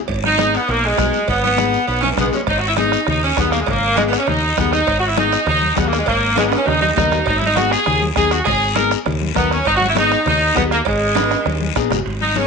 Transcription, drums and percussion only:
0.08 bombo low, cowbell, high conga, long guiro
0.24 bombo rim, high conga
0.38 bombo rim, cowbell, high conga, short guiro
0.54 short guiro
0.68 cowbell, high conga, long guiro
0.98 bombo low, bombo rim, cowbell, high conga, low timbale, short guiro
1.13 short guiro
1.28 bombo low, cowbell, high conga, long guiro
1.44 high conga
1.57 bombo rim, cowbell, high conga, short guiro
1.73 short guiro
1.87 cowbell, high conga, long guiro
2.03 high conga, high timbale
2.13 high timbale
2.17 bombo low, bombo rim, cowbell, high conga, low conga, short guiro
2.33 low timbale, short guiro
2.47 bombo low, bombo rim, cowbell, high conga, long guiro
2.77 bombo rim, cowbell, high conga, short guiro
2.92 bombo rim, short guiro
3.07 bombo rim, cowbell, high conga, low conga, long guiro
3.37 bombo low, bombo rim, cowbell, high conga, short guiro
3.52 bombo rim, short guiro
3.66 bombo low, bombo rim, cowbell, high conga, low conga, long guiro
3.97 bombo rim, cowbell, high conga, short guiro
4.13 bombo rim, short guiro
4.27 bombo rim, cowbell, high conga, low conga, long guiro
4.57 bombo low, bombo rim, cowbell, high conga, low conga, short guiro
4.72 bombo rim, short guiro
4.87 bombo low, bombo rim, cowbell, long guiro
5.17 bombo rim, cowbell, high conga, short guiro
5.32 bombo rim, short guiro
5.46 bombo rim, cowbell, high conga, low conga, long guiro
5.62 high conga
5.76 bombo low, bombo rim, cowbell, high conga, low timbale, short guiro
5.93 bombo rim, short guiro
6.06 bombo low, bombo rim, cowbell, high conga, long guiro
6.36 bombo rim, cowbell, high conga, high timbale, short guiro
6.52 bombo rim, high timbale, short guiro
6.66 bombo rim, cowbell, high conga, low conga, low timbale, long guiro
6.81 high conga, low timbale
6.96 bombo low, bombo rim, cowbell, high conga, low conga, low timbale, short guiro
7.12 bombo rim, low timbale, short guiro
7.26 bombo low, bombo rim, cowbell, high conga, long guiro
7.42 high conga
7.56 bombo rim, cowbell, high conga, short guiro
7.71 bombo rim, short guiro
7.86 bombo rim, cowbell, high conga, low conga, long guiro
8.02 high conga
8.16 bombo low, bombo rim, cowbell, high conga, short guiro
8.31 bombo rim, short guiro
8.45 bombo low, bombo rim, cowbell, high conga, low conga, long guiro
8.76 bombo rim, cowbell, high conga, short guiro
8.91 bombo rim, short guiro
9.06 bombo rim, cowbell, high conga, low conga, long guiro
9.21 high conga
9.35 bombo low, bombo rim, cowbell, high conga, short guiro
9.51 bombo rim, short guiro
9.65 bombo low, bombo rim, cowbell, high conga, long guiro
9.81 high conga
9.96 bombo rim, cowbell, high conga, short guiro
10.11 bombo rim, short guiro
10.26 bombo rim, cowbell, high conga, low conga, long guiro
10.56 bombo low, bombo rim, cowbell, high conga, low timbale, short guiro
10.71 bombo rim, short guiro
10.85 bombo low, bombo rim, cowbell, high conga, long guiro
11.15 bombo rim, cowbell, high conga, high timbale, short guiro
11.31 bombo rim, high timbale, short guiro
11.45 bombo rim, cowbell, high conga, long guiro
11.61 high conga
11.76 bombo low, bombo rim, cowbell, short guiro
11.90 bombo rim, low conga, low timbale, short guiro
12.06 high conga, high timbale, long guiro
12.21 high conga
12.35 high conga, high timbale, short guiro

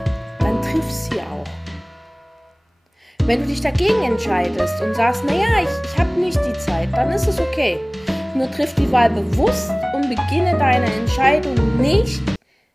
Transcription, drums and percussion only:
0.06 kick, ride, high conga, low conga, shaker
0.27 shaker
0.41 kick, ride, shaker
0.62 shaker
0.76 ride, shaker
0.96 shaker
1.09 cross-stick, hi-hat pedal, ride, low conga, shaker
1.31 high conga, shaker
1.46 ride, low conga, shaker
1.67 cross-stick, ride, high conga, shaker
3.19 kick, ride, shaker
3.40 shaker
3.55 shaker
3.74 kick, ride, shaker
3.88 snare, hi-hat pedal, ride, low conga, shaker
4.10 high conga, shaker
4.24 low conga, shaker
4.44 ride, shaker
4.58 ride, shaker
4.80 shaker
4.94 shaker
5.14 ride, high conga, shaker
5.27 snare, hi-hat pedal, ride, shaker
5.49 kick, shaker
5.63 snare, high conga, low conga, shaker
5.84 ride, shaker
5.98 kick, ride, shaker
6.19 shaker
6.34 kick, shaker
6.54 ride, shaker
6.67 snare, hi-hat pedal, ride, low conga, shaker
6.90 high conga, shaker
7.03 low conga, shaker
7.23 kick, ride, shaker
7.37 ride, shaker
7.59 shaker
7.73 shaker
7.94 ride, high conga, shaker
8.07 snare, hi-hat pedal, ride, shaker
8.29 shaker
8.43 snare, high conga, low conga, shaker
8.63 ride, shaker
8.77 kick, ride, shaker
8.98 shaker
9.13 shaker
9.32 kick, ride, shaker
9.46 snare, hi-hat pedal, ride, low conga, shaker
9.68 high conga, shaker
9.82 low conga, shaker
10.03 ride, shaker
10.16 ride, shaker
10.38 shaker
10.53 shaker
10.73 ride, high conga, shaker
10.86 snare, hi-hat pedal, ride, shaker
11.07 kick, shaker
11.22 snare, high conga, low conga, shaker
11.43 ride, shaker
11.56 kick, ride, shaker
11.78 shaker
11.92 kick, shaker
12.13 ride, shaker
12.26 snare, hi-hat pedal, ride, low conga, shaker

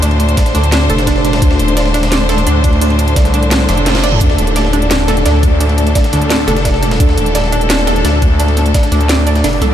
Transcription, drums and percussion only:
0.02 closed hi-hat, ride
0.11 ride
0.20 closed hi-hat, ride
0.29 closed hi-hat, ride
0.37 kick, snare, closed hi-hat, ride
0.46 snare, closed hi-hat
0.55 snare, closed hi-hat, ride
0.63 closed hi-hat
0.72 snare, closed hi-hat, ride
0.90 closed hi-hat, ride
0.98 snare, closed hi-hat
1.07 kick, snare, closed hi-hat, ride
1.16 snare
1.25 snare, closed hi-hat, ride
1.33 snare, ride
1.42 kick, closed hi-hat, ride
1.51 snare
1.59 closed hi-hat, ride
1.68 closed hi-hat
1.77 snare, closed hi-hat, ride
1.86 snare
1.94 snare, closed hi-hat, ride
2.03 snare, closed hi-hat, ride
2.12 snare, closed hi-hat, ride
2.20 ride
2.29 snare, closed hi-hat, ride
2.38 snare, closed hi-hat
2.47 closed hi-hat, ride
2.64 kick, closed hi-hat, ride
2.73 ride
2.82 closed hi-hat, ride
2.90 ride
2.99 closed hi-hat, ride
3.08 closed hi-hat, ride
3.16 kick, snare, closed hi-hat, ride
3.25 snare, closed hi-hat
3.34 closed hi-hat, ride
3.43 closed hi-hat
3.51 snare, closed hi-hat, ride
3.60 snare
3.69 snare, closed hi-hat, ride
3.77 closed hi-hat
3.86 snare, closed hi-hat, ride
3.95 snare, ride
4.04 snare, closed hi-hat, ride
4.12 mid tom
4.21 kick, closed hi-hat, ride
4.30 snare
4.38 closed hi-hat, ride
4.47 closed hi-hat
4.56 snare, closed hi-hat, ride
4.65 snare
4.73 closed hi-hat, ride
4.82 closed hi-hat
4.91 snare, closed hi-hat, ride
5.00 ride
5.08 snare, closed hi-hat, ride
5.17 closed hi-hat
5.26 snare, closed hi-hat, ride
5.43 kick, closed hi-hat, ride
5.61 closed hi-hat, ride
5.69 ride
5.78 closed hi-hat, ride
5.87 closed hi-hat, ride
5.95 kick, snare, closed hi-hat, ride
6.04 snare, closed hi-hat
6.13 snare, closed hi-hat, ride
6.22 closed hi-hat
6.30 snare, closed hi-hat, ride
6.48 snare, closed hi-hat, ride
6.56 snare, closed hi-hat
6.65 kick, snare, closed hi-hat, ride
6.74 snare
6.83 snare, closed hi-hat, ride
6.91 snare, ride
7.00 kick, closed hi-hat, ride
7.09 snare
7.18 closed hi-hat, ride
7.26 closed hi-hat
7.35 snare, closed hi-hat, ride
7.44 snare
7.52 closed hi-hat, ride
7.61 closed hi-hat
7.70 snare, closed hi-hat, ride
7.79 ride
7.87 snare, closed hi-hat, ride
7.96 closed hi-hat
8.05 snare, closed hi-hat, ride
8.22 kick, closed hi-hat, ride
8.40 closed hi-hat, ride
8.48 ride
8.57 snare, closed hi-hat, ride
8.66 closed hi-hat, ride
8.74 kick, snare, closed hi-hat, ride
8.83 snare, closed hi-hat
8.92 snare, closed hi-hat, ride
9.01 closed hi-hat
9.09 snare, closed hi-hat, ride
9.27 closed hi-hat, ride
9.35 snare, closed hi-hat
9.44 snare, closed hi-hat, open hi-hat
9.53 ride
9.62 snare, closed hi-hat, ride

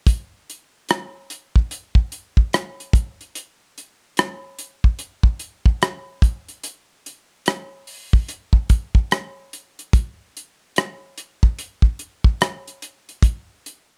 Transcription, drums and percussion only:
0.07 kick, closed hi-hat
0.50 closed hi-hat
0.89 cross-stick, closed hi-hat
1.30 closed hi-hat
1.56 kick
1.71 closed hi-hat
1.95 kick
2.12 closed hi-hat
2.37 kick
2.53 cross-stick, closed hi-hat
2.80 closed hi-hat
2.93 kick, closed hi-hat
3.21 closed hi-hat
3.35 closed hi-hat
3.78 closed hi-hat
4.17 cross-stick, closed hi-hat
4.59 closed hi-hat
4.84 kick
4.99 closed hi-hat
5.23 kick
5.39 closed hi-hat
5.66 kick
5.82 cross-stick, closed hi-hat
6.22 kick, closed hi-hat
6.49 closed hi-hat
6.63 closed hi-hat
7.06 closed hi-hat
7.46 cross-stick, closed hi-hat
7.87 open hi-hat
8.13 kick
8.29 closed hi-hat
8.53 kick
8.69 kick, closed hi-hat
8.95 kick
9.11 cross-stick, closed hi-hat
9.53 closed hi-hat
9.79 closed hi-hat
9.93 kick, closed hi-hat
10.37 closed hi-hat
10.76 cross-stick, closed hi-hat
11.18 closed hi-hat
11.43 kick
11.59 closed hi-hat
11.82 kick
11.99 closed hi-hat
12.24 kick
12.41 cross-stick, closed hi-hat
12.68 closed hi-hat
12.82 closed hi-hat
13.09 closed hi-hat
13.23 kick, closed hi-hat
13.66 closed hi-hat

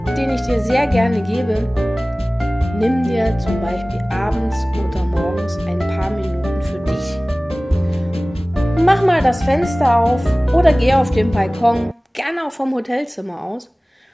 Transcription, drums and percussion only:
0.05 kick, cross-stick, snare
0.27 snare
0.48 snare
0.69 kick, cross-stick, snare
0.90 kick, snare
1.12 snare
1.33 cross-stick, snare
1.54 kick, snare
1.76 kick, snare
1.97 cross-stick, snare
2.18 snare
2.39 kick, snare
2.61 kick, cross-stick, snare
2.82 snare
3.03 snare
3.25 kick, snare
3.46 kick, cross-stick, snare
3.68 snare
3.89 snare
4.10 kick, cross-stick, snare
4.31 kick, snare
4.52 snare
4.73 cross-stick, snare
4.95 kick, snare
5.16 kick, snare
5.37 cross-stick, snare
5.58 snare
5.80 kick, snare
6.01 kick, cross-stick, snare
6.22 snare
6.43 snare
6.65 kick, snare
6.86 kick, cross-stick, snare
7.07 snare
7.28 snare
7.50 kick, cross-stick, snare
7.71 kick, snare
7.92 snare
8.13 cross-stick, snare
8.35 kick, snare
8.56 kick, snare
8.77 cross-stick, snare
8.98 snare
9.20 kick, snare
9.41 kick, cross-stick, snare
9.62 snare
9.84 snare
10.05 kick, snare
10.26 kick, cross-stick, snare
10.47 snare
10.68 snare
10.90 kick, cross-stick, snare
11.11 kick, snare
11.32 snare
11.53 cross-stick, snare
11.75 kick, snare

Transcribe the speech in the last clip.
den ich dir sehr gerne gebe, nimm dir zum Beispiel abends oder morgens ein paar Minuten für dich. Mach mal das Fenster auf oder geh auf den Balkon, gerne auch vom Hotelzimmer aus,